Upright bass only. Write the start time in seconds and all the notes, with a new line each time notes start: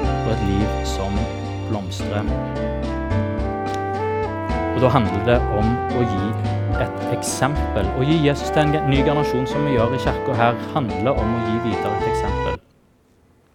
0.03 C2
1.15 G2
2.27 C2
3.10 G2
3.38 G2
4.49 F2
5.33 C2
5.60 F2
6.16 G#2
6.72 G2
7.55 D2
7.83 D2
8.94 C2
9.77 G2
10.05 G2
11.16 F2
11.99 C2
12.27 C2